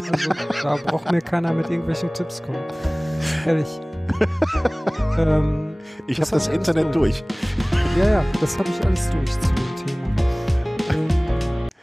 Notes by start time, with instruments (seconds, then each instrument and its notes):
Already playing: upright piano F3 F4 G#4 C5
0.36 upright piano A#2 A#3 G#4 C#5
1.47 upright piano A#2 A#3 G#4 C#5
1.90 upright piano A#2 A#3 G#4 C#5
2.51 upright piano D#3 A#3 F#4 C#5
2.82 upright bass D#2, upright piano D#3 A#3 F#4 C#5
3.44 upright piano D#3 A#3 F#4 C#5
3.93 upright bass F2
4.53 upright bass D#2, upright piano D#3 A#3 F#4 C#5
4.96 upright bass G#1, upright piano G#2 G#3 A#4 D#5
5.27 upright piano G#2 G#3 A#4 D#5
6.36 upright bass G#1, upright piano G#2 G#3 A#4 D#5
6.80 upright piano G#2 G#3 A#4 D#5
6.99 upright bass F1
7.30 snare
7.42 upright bass F#1, snare
7.60 snare
7.72 upright bass F1, string section F3 G#3 C4, upright piano F3 F4 G#4 C5, trumpet section C4 F4 G#4, nylon-string guitar F4, kick, closed hi-hat, crash
8.03 kick, closed hi-hat
8.21 nylon-string guitar G#4
8.33 upright piano F3 F4 G#4 C5, trumpet section C4 F4 A#4, nylon-string guitar G#4, snare, closed hi-hat
8.65 nylon-string guitar F4, closed hi-hat
8.83 upright bass G#1, kick
8.96 trumpet section F4 G#4 C5, closed hi-hat
9.27 trumpet section F4 G#4 C5, closed hi-hat
9.42 upright bass G#1, upright piano F3 F4 G#4 C5, kick
9.57 snare, closed hi-hat
9.88 closed hi-hat
10.05 upright bass G#1
10.16 upright bass A#1, upright piano A#2 A#3 G#4 C#5, string section G#3 A#3 C#4, nylon-string guitar F4, kick, closed hi-hat
10.48 kick, closed hi-hat
10.66 nylon-string guitar G#4
10.79 nylon-string guitar G#4, snare, closed hi-hat
11.10 nylon-string guitar F4, kick, closed hi-hat
11.26 upright bass A#1, upright piano A#2 A#3 G#4 C#5
11.41 closed hi-hat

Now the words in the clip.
Also da braucht mir keiner mit irgendwelchen Tipps kommen. Ehrlich. ähm, ich habe das hab Internet durch. durch. Ja, ja, das habe ich alles durch zu dem Thema. Ähm,